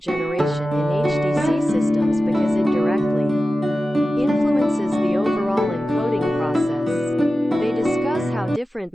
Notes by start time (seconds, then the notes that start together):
0.08 F#4
0.39 D3 A4
0.71 D4
1.04 F#4
1.36 D4 E4
1.68 A3
2.00 D4
2.32 E4 F#4
2.65 D4 F#4
2.98 D3
3.29 D4
3.62 F#4
3.95 D4
4.27 A3 D4
4.59 D4 E4
4.92 F#4
5.24 D4 F#4
5.57 B2 A4
5.89 D4
6.21 F#4
6.54 D4 E4
6.86 B3
7.18 D4
7.51 E4 F#4
7.84 D4 F#4
8.15 B2
8.48 D4